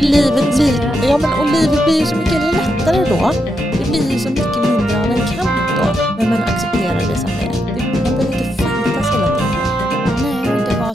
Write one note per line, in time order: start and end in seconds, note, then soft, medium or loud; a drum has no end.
0.00 0.14 A#1 medium
0.14 0.25 A#1 medium
0.14 0.36 C3 medium
0.14 0.36 F3 medium
0.14 0.29 G3 medium
0.14 0.36 A#3 medium
0.14 0.36 D4 medium
0.14 0.54 D4 medium
0.14 0.54 D5 medium
0.14 kick loud
0.14 closed hi-hat medium
0.14 low conga medium
0.14 claves medium
0.14 shekere medium
0.40 0.56 F3 medium
0.40 0.58 G#3 medium
0.40 0.58 D4 medium
0.40 0.58 F4 medium
0.40 0.59 C5 medium
0.40 muted fingered electric bass stroke soft
0.40 snare medium
0.40 closed hi-hat medium
0.40 high conga loud
0.40 shekere soft
0.56 0.85 G#1 loud
0.56 0.93 A#3 medium
0.56 0.92 A#4 medium
0.67 0.76 D3 medium
0.67 closed hi-hat medium
0.67 claves medium
0.67 shekere medium
0.81 1.02 C3 medium
0.81 0.89 C3 medium
0.81 1.02 F3 medium
0.81 1.02 A#3 medium
0.81 1.02 D4 medium
0.81 kick medium
0.93 1.04 G#1 medium
0.93 1.03 D3 medium
0.93 1.10 G#3 medium
0.93 1.20 A#3 medium
0.93 1.11 D4 medium
0.93 1.11 F4 medium
0.93 1.20 A#4 medium
0.93 1.11 C5 medium
0.93 snare soft
0.93 open hi-hat medium
0.93 high conga medium
0.93 low conga medium
0.93 shekere soft
1.08 1.24 F3 medium
1.08 kick medium
1.08 snare soft
1.08 claves medium
1.20 1.40 A#1 medium
1.20 1.60 C4 medium
1.20 1.60 C5 loud
1.20 closed hi-hat medium
1.20 shekere medium
1.35 1.42 G3 medium
1.35 closed hi-hat soft
1.46 1.64 C3 medium
1.46 1.62 D3 medium
1.46 1.64 F3 medium
1.46 1.63 G#3 medium
1.46 1.64 A#3 medium
1.46 1.64 D4 medium
1.46 1.64 F4 medium
1.46 1.64 C5 medium
1.46 snare soft
1.46 closed hi-hat medium
1.46 claves medium
1.46 shekere soft
1.61 1.70 A#1 loud
1.61 1.73 D4 medium
1.61 snare medium
1.61 high conga loud
1.65 1.74 D5 medium
1.73 1.89 D3 medium
1.73 1.86 D4 medium
1.73 kick medium
1.73 closed hi-hat medium
1.73 shekere medium
1.77 1.88 D5 loud
1.88 muted fingered electric bass stroke soft
1.88 high conga medium
1.98 2.27 A#2 medium
1.98 2.20 C3 medium
1.98 2.20 F3 medium
1.98 2.16 G#3 soft
1.98 2.20 A#3 medium
1.98 2.17 D4 medium
1.98 2.20 F4 medium
1.98 2.17 F4 medium
1.98 3.02 F4 medium
1.98 2.17 C5 medium
1.98 closed hi-hat medium
1.98 claves medium
1.98 shekere soft
2.03 3.03 F5 loud
2.14 closed hi-hat soft
2.14 high conga medium
2.26 2.37 A#1 loud
2.26 2.42 G3 medium
2.26 kick loud
2.26 snare soft
2.26 closed hi-hat medium
2.26 low conga medium
2.26 claves medium
2.26 shekere medium
2.41 snare soft
2.41 closed hi-hat soft
2.52 2.68 F3 medium
2.52 2.67 G#3 medium
2.52 2.66 C4 loud
2.52 2.67 D4 medium
2.52 2.67 F4 medium
2.52 2.67 C5 medium
2.52 muted fingered electric bass stroke soft
2.52 kick medium
2.52 snare medium
2.52 closed hi-hat medium
2.52 high conga medium
2.52 shekere soft
2.67 2.95 G#1 medium
2.67 2.82 C3 medium
2.67 2.82 F3 medium
2.67 2.82 A#3 medium
2.67 2.79 A#3 loud
2.67 2.82 D4 medium
2.67 2.83 D4 soft
2.67 2.82 F4 medium
2.67 2.82 C5 soft
2.67 snare soft
2.67 closed hi-hat soft
2.67 high conga medium
2.77 2.87 D3 medium
2.77 3.19 C4 loud
2.77 closed hi-hat medium
2.77 claves medium
2.77 shekere medium
2.93 3.01 C3 medium
2.93 kick medium
2.93 closed hi-hat soft
3.05 3.16 G#1 medium
3.05 3.14 D3 medium
3.05 3.20 G#3 medium
3.05 3.20 F4 medium
3.05 3.19 C5 medium
3.05 open hi-hat medium
3.05 high conga medium
3.05 low conga medium
3.05 shekere soft
3.19 3.39 C3 loud
3.19 3.40 F3 medium
3.19 3.35 F3 medium
3.19 3.31 A#3 medium
3.19 3.39 A#3 medium
3.19 3.39 C4 loud
3.19 3.35 D4 soft
3.19 3.34 C5 soft
3.19 muted clean electric guitar stroke soft
3.19 kick medium
3.19 closed hi-hat soft
3.19 low conga medium
3.19 claves medium
3.30 3.51 A#1 medium
3.30 3.44 C4 medium
3.30 snare soft
3.30 closed hi-hat medium
3.30 shekere medium
3.47 3.73 F3 medium
3.47 3.53 G3 medium
3.58 3.73 D3 medium
3.58 3.75 G#3 medium
3.58 3.75 D4 medium
3.58 3.75 F4 medium
3.58 3.75 C5 medium
3.58 kick medium
3.58 closed hi-hat soft
3.58 claves medium
3.58 shekere soft
3.71 3.81 A#1 loud
3.71 3.83 G3 medium
3.71 snare medium
3.71 closed hi-hat soft
3.71 high conga loud
3.83 4.01 C3 medium
3.83 4.00 D3 medium
3.83 4.02 F3 medium
3.83 4.25 G#3 medium
3.83 4.01 A#3 medium
3.83 4.01 D4 loud
3.83 kick medium
3.83 closed hi-hat medium
3.83 shekere medium
3.98 muted fingered electric bass stroke soft
3.98 snare medium
3.98 high conga medium
4.09 4.38 A#2 medium
4.09 4.27 G#3 medium
4.09 4.27 D4 medium
4.09 4.28 C5 medium
4.09 closed hi-hat soft
4.09 claves medium
4.09 shekere soft
4.25 snare soft
4.36 4.48 A#1 loud
4.36 4.58 C3 medium
4.36 4.58 F3 medium
4.36 4.52 G3 loud
4.36 4.58 A#3 medium
4.36 4.58 D4 medium
4.36 4.81 D4 medium
4.36 4.82 D5 loud
4.36 kick loud
4.36 closed hi-hat medium
4.36 low conga medium
4.36 claves medium
4.36 shekere medium
4.62 4.79 F3 medium
4.62 4.78 G#3 medium
4.62 4.78 D4 medium
4.62 4.77 F4 medium
4.62 4.77 C5 medium
4.62 muted fingered electric bass stroke soft
4.62 snare medium
4.62 closed hi-hat medium
4.62 high conga medium
4.62 shekere soft
4.78 5.07 G#1 loud
4.78 5.17 A#3 medium
4.78 4.93 D4 soft
4.78 4.93 F4 soft
4.78 5.17 A#4 medium
4.78 4.93 C5 soft
4.78 snare soft
4.89 4.99 D3 medium
4.89 closed hi-hat medium
4.89 claves medium
4.89 shekere medium
5.03 5.24 C3 medium
5.03 5.12 C3 medium
5.03 5.24 F3 medium
5.03 5.24 A#3 medium
5.03 5.24 C4 medium
5.03 kick medium
5.15 5.27 G#1 medium
5.15 5.25 D3 medium
5.15 5.31 G#3 medium
5.15 5.30 D4 medium
5.15 5.30 F4 medium
5.15 5.29 C5 medium
5.15 snare soft
5.15 open hi-hat medium
5.15 high conga medium
5.15 low conga medium
5.15 shekere soft
5.19 5.30 A#3 medium
5.19 5.30 A#4 medium
5.30 5.46 F3 medium
5.30 5.46 D4 soft
5.30 5.45 F4 soft
5.30 5.45 C5 soft
5.30 kick medium
5.30 claves medium
5.42 5.63 A#1 medium
5.42 5.82 C4 medium
5.42 5.81 C5 loud
5.42 snare soft
5.42 closed hi-hat medium
5.42 shekere medium
5.57 5.64 G3 medium
5.57 closed hi-hat soft
5.68 5.87 C3 medium
5.68 5.84 D3 medium
5.68 5.86 F3 medium
5.68 5.85 G#3 medium
5.68 5.86 A#3 medium
5.68 5.86 D4 medium
5.68 5.87 D4 medium
5.68 5.86 F4 medium
5.68 5.86 C5 medium
5.68 closed hi-hat medium
5.68 claves medium
5.68 shekere soft
5.82 5.92 A#1 loud
5.82 5.90 D4 medium
5.82 5.90 D5 medium
5.82 snare medium
5.82 high conga loud
5.94 6.10 D3 medium
5.94 6.08 D5 loud
5.94 kick medium
5.94 closed hi-hat medium
5.94 shekere medium
5.98 6.09 D4 medium
6.09 muted fingered electric bass stroke soft
6.09 high conga medium
6.20 6.49 A#2 medium
6.20 6.43 C3 medium
6.20 6.43 F3 medium
6.20 6.38 G#3 medium
6.20 6.43 A#3 medium
6.20 6.43 C4 medium
6.20 6.38 D4 medium
6.20 6.38 F4 medium
6.20 6.39 C5 medium
6.20 7.24 F5 loud
6.20 closed hi-hat medium
6.20 claves medium
6.20 shekere soft
6.25 7.25 F4 medium
6.35 closed hi-hat soft
6.35 high conga medium
6.47 6.59 A#1 medium
6.47 6.63 G3 medium
6.47 kick loud
6.47 closed hi-hat medium
6.47 low conga medium
6.47 claves medium
6.47 shekere medium
6.62 snare soft
6.62 closed hi-hat soft
6.73 6.89 F3 medium
6.73 6.85 G3 medium
6.73 6.89 G#3 medium
6.73 6.88 D4 medium
6.73 6.87 F4 medium
6.73 6.87 C5 medium
6.73 muted fingered electric bass stroke soft
6.73 kick medium
6.73 snare medium
6.73 closed hi-hat medium
6.73 high conga medium
6.73 shekere soft
6.88 7.18 G#1 loud
6.88 7.04 C3 medium
6.88 7.04 F3 medium
6.88 7.04 A#3 medium
6.88 7.04 D4 medium
6.88 7.04 D4 soft
6.88 7.03 F4 soft
6.88 7.03 C5 medium
6.88 closed hi-hat soft
6.99 7.09 D3 medium
6.99 7.38 G#3 medium
6.99 closed hi-hat medium
6.99 claves medium
6.99 shekere medium
7.15 7.22 C3 medium
7.15 kick medium
7.15 closed hi-hat soft
7.26 7.38 G#1 medium
7.26 7.44 G#3 medium
7.26 7.44 D4 medium
7.26 7.44 F4 medium
7.26 7.45 C5 medium
7.26 open hi-hat medium
7.26 high conga medium
7.26 low conga medium
7.26 shekere soft
7.39 7.62 C3 medium
7.39 7.57 F3 medium
7.39 7.63 F3 medium
7.39 7.51 A#3 medium
7.39 7.62 A#3 medium
7.39 7.62 D4 loud
7.39 muted fingered electric bass stroke soft
7.39 kick medium
7.39 closed hi-hat soft
7.39 claves medium
7.52 7.73 A#1 medium
7.52 7.77 A#3 medium
7.52 closed hi-hat medium
7.52 shekere medium
7.68 7.75 G3 medium
7.78 7.95 D3 medium
7.78 7.97 G#3 medium
7.78 8.47 C4 loud
7.78 7.97 D4 medium
7.78 7.97 F4 medium
7.78 7.97 C5 medium
7.78 kick medium
7.78 closed hi-hat medium
7.78 claves medium
7.78 shekere soft
7.93 8.04 A#1 medium
7.93 snare medium
7.93 closed hi-hat soft
7.93 high conga loud
8.05 8.30 G#1 medium
8.05 8.24 C3 medium
8.05 8.21 D3 medium
8.05 8.24 F3 medium
8.05 8.24 A#3 medium
8.05 8.24 D4 loud
8.05 kick medium
8.05 closed hi-hat medium
8.05 shekere medium
8.20 snare medium
8.20 high conga medium
8.32 8.58 A#1 medium
8.32 8.50 G#3 medium
8.32 8.50 D4 medium
8.32 8.50 F4 medium
8.32 8.50 C5 medium
8.32 closed hi-hat soft
8.32 claves medium
8.32 shekere soft
8.59 8.70 A#1 medium
8.59 8.81 C3 medium
8.59 8.81 F3 medium
8.59 8.74 G3 medium
8.59 8.81 A#3 medium
8.59 8.98 A#3 medium
8.59 8.81 F4 medium
8.59 8.98 A#4 loud
8.59 kick loud
8.59 closed hi-hat medium
8.59 low conga medium
8.59 claves medium
8.59 shekere medium
8.74 snare soft
8.85 9.01 F3 medium
8.85 9.02 G#3 medium
8.85 9.02 D4 medium
8.85 9.03 F4 medium
8.85 9.03 C5 medium
8.85 muted fingered electric bass stroke soft
8.85 snare medium
8.85 closed hi-hat medium
8.85 high conga medium
8.85 shekere soft
8.99 9.29 G#1 loud
8.99 9.42 D4 medium
8.99 9.41 D5 loud
9.11 9.21 D3 medium
9.11 snare soft
9.11 closed hi-hat medium
9.11 claves medium
9.11 shekere medium
9.26 9.34 C3 medium
9.26 9.47 C3 medium
9.26 9.47 F3 medium
9.26 9.47 A#3 medium
9.26 9.47 D4 medium
9.26 kick medium
9.38 9.50 G#1 medium
9.38 9.47 D3 medium
9.38 9.53 G#3 medium
9.38 10.10 C4 medium
9.38 9.52 D4 medium
9.38 9.52 F4 medium
9.38 9.51 C5 medium
9.38 10.09 C5 loud
9.38 open hi-hat medium
9.38 high conga medium
9.38 low conga medium
9.38 shekere soft
9.52 9.69 F3 medium
9.52 9.68 D4 soft
9.52 9.68 F4 soft
9.52 9.67 C5 soft
9.52 muted fingered electric bass stroke soft
9.52 kick medium
9.52 claves medium
9.64 9.84 A#1 medium
9.64 closed hi-hat medium
9.64 shekere medium
9.79 9.87 G3 medium
9.79 closed hi-hat soft
9.90 10.09 C3 medium
9.90 10.07 D3 medium
9.90 10.09 F3 medium
9.90 10.08 G#3 medium
9.90 10.09 A#3 medium
9.90 10.09 D4 medium
9.90 10.08 D4 medium
9.90 10.08 F4 medium
9.90 10.09 C5 medium
9.90 closed hi-hat medium
9.90 claves medium
9.90 shekere soft
10.05 10.15 A#1 loud
10.05 10.45 A#3 medium
10.05 10.45 A#4 medium
10.05 snare medium
10.05 high conga loud
10.17 10.33 D3 medium
10.17 kick medium
10.17 closed hi-hat medium
10.17 shekere medium
10.31 muted fingered electric bass stroke soft
10.31 high conga medium
10.43 10.72 A#2 medium
10.43 10.65 C3 medium
10.43 10.66 F3 medium
10.43 10.61 G#3 medium
10.43 10.90 G#3 medium
10.43 10.65 A#3 medium
10.43 10.61 D4 medium
10.43 10.66 D4 medium
10.43 10.61 F4 medium
10.43 10.90 G#4 medium
10.43 10.61 C5 medium
10.43 closed hi-hat medium
10.43 claves medium
10.43 shekere soft
10.58 closed hi-hat soft
10.58 high conga medium
10.70 10.82 A#1 loud
10.70 10.86 G3 loud
10.70 kick medium
10.70 closed hi-hat medium
10.70 low conga medium
10.70 claves medium
10.70 shekere loud
10.85 closed hi-hat soft